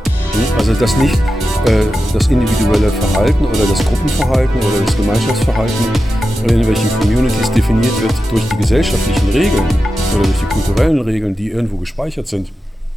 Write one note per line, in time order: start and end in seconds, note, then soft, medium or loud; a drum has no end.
0.05 0.27 E2 loud
0.05 0.44 G3 medium
0.05 0.44 D4 medium
0.05 0.44 E4 medium
0.05 0.44 F#4 medium
0.05 0.44 B4 medium
0.05 kick loud
0.05 closed hi-hat medium
0.05 crash loud
0.05 shaker soft
0.33 0.44 E1 medium
0.33 open hi-hat loud
0.33 shaker medium
0.47 0.57 E1 medium
0.47 0.83 G3 medium
0.47 0.83 D4 medium
0.47 0.84 E4 medium
0.47 0.84 F#4 medium
0.47 0.84 B4 loud
0.47 closed hi-hat medium
0.47 shaker medium
0.59 0.71 E2 medium
0.59 kick loud
0.59 snare loud
0.59 closed hi-hat medium
0.59 shaker medium
0.75 closed hi-hat medium
0.86 0.97 E1 loud
0.86 1.24 G3 medium
0.86 1.24 D4 medium
0.86 1.24 E4 medium
0.86 1.24 F#4 medium
0.86 1.25 B4 medium
0.86 open hi-hat medium
0.86 shaker medium
1.00 1.10 E1 medium
1.00 closed hi-hat medium
1.00 high woodblock medium
1.00 shaker medium
1.13 1.24 E2 loud
1.13 kick loud
1.13 closed hi-hat medium
1.13 shaker medium
1.27 1.64 G3 medium
1.27 1.64 D4 medium
1.27 1.64 E4 medium
1.27 1.64 F#4 medium
1.27 1.64 B4 medium
1.27 high woodblock medium
1.40 1.51 E1 medium
1.40 open hi-hat loud
1.40 shaker medium
1.54 1.64 E1 medium
1.54 closed hi-hat medium
1.54 shaker medium
1.66 1.88 E2 medium
1.66 1.83 G3 medium
1.66 1.83 D4 medium
1.66 1.83 E4 medium
1.66 1.83 F#4 medium
1.66 1.83 B4 medium
1.66 kick loud
1.66 snare loud
1.66 closed hi-hat medium
1.66 shaker medium
1.81 closed hi-hat medium
1.94 2.05 E1 loud
1.94 open hi-hat medium
1.94 high woodblock medium
1.94 shaker medium
2.08 2.18 E1 medium
2.08 closed hi-hat medium
2.08 shaker medium
2.20 2.41 E2 loud
2.20 2.58 G3 medium
2.20 2.58 D4 medium
2.20 2.58 E4 medium
2.20 2.58 F#4 medium
2.20 2.58 B4 medium
2.20 kick loud
2.20 closed hi-hat medium
2.20 shaker medium
2.47 2.58 E1 loud
2.47 open hi-hat loud
2.47 shaker medium
2.61 2.71 E1 medium
2.61 2.98 G3 medium
2.61 2.98 D4 medium
2.61 2.98 E4 medium
2.61 2.98 F#4 medium
2.61 2.98 B4 loud
2.61 closed hi-hat medium
2.61 shaker medium
2.74 2.85 E2 medium
2.74 kick loud
2.74 snare loud
2.74 closed hi-hat medium
2.74 shaker medium
2.88 closed hi-hat medium
3.00 3.12 E1 loud
3.00 3.38 G3 medium
3.00 3.38 D4 medium
3.00 3.38 E4 medium
3.00 3.39 F#4 medium
3.00 3.39 B4 medium
3.00 open hi-hat loud
3.00 shaker medium
3.15 3.25 E1 medium
3.15 closed hi-hat medium
3.15 high woodblock medium
3.15 shaker medium
3.27 3.38 E2 loud
3.27 kick loud
3.27 closed hi-hat medium
3.27 shaker soft
3.41 3.78 G3 medium
3.41 3.78 D4 medium
3.41 3.78 E4 medium
3.41 3.78 F#4 medium
3.41 3.78 B4 medium
3.54 3.65 E1 medium
3.54 open hi-hat loud
3.54 shaker medium
3.68 3.78 E1 medium
3.68 closed hi-hat medium
3.68 shaker medium
3.80 4.02 E2 medium
3.80 3.97 G3 medium
3.80 3.97 D4 medium
3.80 3.97 E4 medium
3.80 3.98 F#4 medium
3.80 3.98 B4 medium
3.80 kick loud
3.80 snare loud
3.80 closed hi-hat medium
3.80 shaker soft
3.95 closed hi-hat medium
4.08 4.19 E1 loud
4.08 open hi-hat loud
4.08 shaker medium
4.22 4.32 E1 medium
4.22 closed hi-hat medium
4.22 high woodblock medium
4.22 shaker medium
4.34 4.55 A1 loud
4.34 4.72 A3 medium
4.34 4.72 C4 medium
4.34 4.72 E4 medium
4.34 4.73 G4 medium
4.34 4.73 B4 loud
4.34 kick loud
4.34 closed hi-hat medium
4.34 shaker soft
4.62 4.72 A2 loud
4.62 open hi-hat loud
4.62 shaker medium
4.75 4.85 A2 medium
4.75 5.12 A3 medium
4.75 5.12 C4 medium
4.75 5.12 E4 medium
4.75 5.12 G4 medium
4.75 5.12 B4 loud
4.75 closed hi-hat medium
4.75 shaker medium
4.88 4.99 A1 medium
4.88 kick loud
4.88 snare loud
4.88 closed hi-hat medium
4.88 shaker medium
5.02 closed hi-hat medium
5.14 5.26 A2 loud
5.14 5.52 A3 medium
5.14 5.53 C4 medium
5.14 5.53 E4 medium
5.14 5.53 G4 medium
5.14 5.53 B4 medium
5.14 open hi-hat loud
5.14 shaker medium
5.29 5.39 A2 medium
5.29 closed hi-hat medium
5.29 high woodblock medium
5.29 shaker medium
5.42 5.53 A1 loud
5.42 kick loud
5.42 closed hi-hat medium
5.42 shaker medium
5.55 5.92 A3 medium
5.55 5.92 C4 medium
5.55 5.93 E4 medium
5.55 5.93 G4 medium
5.55 5.93 B4 medium
5.55 high woodblock medium
5.68 5.79 A2 medium
5.68 open hi-hat loud
5.68 shaker medium
5.82 5.92 A2 medium
5.82 closed hi-hat medium
5.82 shaker medium
5.95 6.16 A1 medium
5.95 6.11 A3 medium
5.95 6.12 C4 medium
5.95 6.12 E4 medium
5.95 6.12 G4 medium
5.95 6.12 B4 medium
5.95 kick loud
5.95 snare loud
5.95 closed hi-hat medium
5.95 shaker soft
6.10 closed hi-hat medium
6.22 6.33 A2 loud
6.22 open hi-hat loud
6.22 high woodblock medium
6.22 shaker medium
6.36 6.46 A2 medium
6.36 closed hi-hat medium
6.36 shaker medium
6.48 6.70 A1 loud
6.48 6.86 A3 medium
6.48 6.86 C4 medium
6.48 6.87 E4 medium
6.48 6.87 G4 medium
6.48 6.87 B4 medium
6.48 kick loud
6.48 closed hi-hat medium
6.48 shaker medium
6.63 closed hi-hat medium
6.76 6.86 A2 loud
6.76 open hi-hat loud
6.76 shaker medium
6.90 6.99 A2 medium
6.90 7.26 A3 loud
6.90 7.26 C4 medium
6.90 7.26 E4 medium
6.90 7.26 G4 medium
6.90 7.26 B4 loud
6.90 closed hi-hat medium
6.90 shaker medium
7.01 7.13 A1 medium
7.01 kick loud
7.01 snare loud
7.01 closed hi-hat medium
7.01 shaker soft
7.16 closed hi-hat medium
7.29 7.40 A2 medium
7.29 7.67 A3 medium
7.29 7.67 C4 medium
7.29 7.67 E4 medium
7.29 7.67 G4 medium
7.29 7.67 B4 medium
7.29 open hi-hat medium
7.29 shaker medium
7.43 7.53 A2 medium
7.43 closed hi-hat medium
7.43 high woodblock medium
7.43 shaker medium
7.56 7.67 A1 loud
7.56 kick loud
7.56 closed hi-hat medium
7.56 shaker medium
7.70 8.07 A3 medium
7.70 8.07 C4 medium
7.70 8.07 E4 medium
7.70 8.07 G4 medium
7.70 8.07 B4 medium
7.83 7.94 A2 medium
7.83 open hi-hat loud
7.83 shaker medium
7.96 8.07 A2 medium
7.96 snare soft
7.96 closed hi-hat medium
7.96 shaker medium
8.09 8.21 A1 medium
8.09 8.26 A3 medium
8.09 8.26 C4 medium
8.09 8.26 E4 medium
8.09 8.26 G4 medium
8.09 8.26 B4 medium
8.09 kick loud
8.09 snare loud
8.09 closed hi-hat medium
8.09 shaker medium
8.24 closed hi-hat medium
8.36 8.47 A2 medium
8.36 open hi-hat medium
8.36 shaker medium
8.50 8.60 A2 medium
8.50 closed hi-hat medium
8.50 high woodblock medium
8.50 shaker medium
8.62 8.84 E2 loud
8.62 9.01 G3 medium
8.62 9.01 D4 medium
8.62 9.01 E4 medium
8.62 9.01 F#4 medium
8.62 9.01 B4 medium
8.62 kick loud
8.62 closed hi-hat medium
8.62 shaker medium
8.90 9.01 E1 loud
8.90 open hi-hat loud
8.90 shaker medium
9.04 9.14 E1 medium
9.04 9.40 G3 medium
9.04 9.40 D4 medium
9.04 9.40 E4 medium
9.04 9.41 F#4 medium
9.04 9.41 B4 loud
9.04 closed hi-hat medium
9.04 shaker medium
9.17 9.28 E2 medium
9.17 kick loud
9.17 snare loud
9.17 closed hi-hat medium
9.17 shaker soft
9.31 closed hi-hat medium
9.43 9.54 E1 loud
9.43 9.81 G3 medium
9.43 9.81 D4 medium
9.43 9.81 E4 medium
9.43 9.81 F#4 medium
9.43 9.81 B4 medium
9.43 open hi-hat medium
9.43 shaker medium
9.57 9.67 E1 medium
9.57 closed hi-hat medium
9.57 high woodblock medium
9.57 shaker medium
9.70 9.81 E2 loud
9.70 kick loud
9.70 closed hi-hat medium
9.70 shaker soft
9.84 10.21 G3 medium
9.84 10.21 D4 medium
9.84 10.21 E4 medium
9.84 10.21 F#4 medium
9.84 10.21 B4 medium
9.84 high woodblock medium
9.97 10.08 E1 medium
9.97 open hi-hat loud
9.97 shaker medium
10.11 10.21 E1 medium
10.11 closed hi-hat medium
10.11 shaker medium
10.23 10.45 E2 medium
10.23 10.40 G3 medium
10.23 10.40 D4 medium
10.23 10.40 E4 medium
10.23 10.40 F#4 medium
10.23 10.40 B4 medium
10.23 kick loud
10.23 snare loud
10.23 closed hi-hat medium
10.23 shaker medium
10.38 closed hi-hat medium
10.50 10.61 E1 loud
10.50 open hi-hat loud
10.50 high woodblock medium
10.50 shaker medium
10.65 10.74 E1 medium
10.65 closed hi-hat medium
10.65 shaker medium
10.77 10.89 E2 loud
10.77 10.89 G3 medium
10.77 10.89 D4 medium
10.77 10.89 E4 medium
10.77 10.89 F#4 medium
10.77 10.89 B4 medium
10.77 kick loud
10.77 closed hi-hat medium
10.77 shaker medium